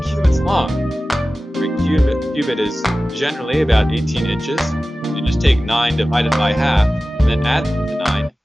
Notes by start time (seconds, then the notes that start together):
Already playing: G3 A#3 D4 F4 A4 D5
0.05 D2, closed hi-hat
0.23 F1 F3 A#3 C4 D#4 G4 C5, kick, closed hi-hat
0.48 closed hi-hat
0.67 C2 D#5, closed hi-hat
0.91 closed hi-hat
1.11 F1 D5, clap, closed hi-hat
1.35 closed hi-hat
1.54 F3 A#3 C4 D#4 G4 C5, closed hi-hat
1.79 F2, closed hi-hat
1.98 kick, closed hi-hat
2.22 closed hi-hat
2.42 A#4, closed hi-hat
2.65 muted fretless electric bass stroke, closed hi-hat
2.85 A#1 A4, clap, closed hi-hat
3.09 closed hi-hat
3.29 G4, closed hi-hat
3.53 D#2, closed hi-hat
3.71 D#3 G3 A#3 D4 F4 G4, kick, closed hi-hat
3.97 closed hi-hat
4.16 A#1 A#4, closed hi-hat
4.39 closed hi-hat
4.59 D#2 D5, clap, closed hi-hat
4.83 closed hi-hat
5.02 D#3 G3 A#3 D4 F4, closed hi-hat
5.26 A#1, kick, closed hi-hat
5.46 kick, closed hi-hat
5.70 closed hi-hat
5.90 D#2, closed hi-hat
6.13 closed hi-hat
6.25 D5
6.33 C5, clap, closed hi-hat
6.56 D#2, closed hi-hat
6.76 A#1 D#5, kick, closed hi-hat
7.01 closed hi-hat
7.18 D2 D3 A3 C4 F4 A4 D5, kick, closed hi-hat
7.44 closed hi-hat
7.63 A1 D#5, closed hi-hat
7.88 closed hi-hat
8.07 D2 D5, clap, closed hi-hat